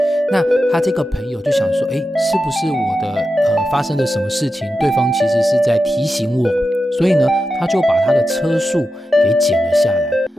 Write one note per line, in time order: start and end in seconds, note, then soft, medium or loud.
0.00 0.30 D5 medium
0.28 0.50 B4 medium
0.51 0.58 B4 medium
0.56 0.64 C5 medium
0.62 1.33 B4 medium
1.46 1.54 D5 medium
1.52 2.14 C#5 loud
2.15 2.34 E5 medium
2.33 2.57 A5 medium
2.56 2.73 G5 medium
2.74 3.13 F#5 medium
3.17 3.39 E5 medium
3.38 3.59 D5 medium
3.58 3.89 A5 medium
3.99 4.57 C5 medium
4.61 4.82 E5 medium
4.81 5.22 G5 loud
5.20 6.25 D5 loud
6.45 7.05 B4 loud
7.10 7.26 D5 medium
7.28 7.38 G5 medium
7.50 7.70 F#5 medium
7.68 7.76 E5 medium
7.75 7.85 F#5 medium
7.83 8.10 E5 loud
8.08 8.32 D5 loud
8.30 8.49 C5 medium
8.50 8.79 C5 medium
9.12 9.50 D5 loud
9.53 9.70 E5 medium
9.73 10.10 D5 loud
10.12 10.27 C5 loud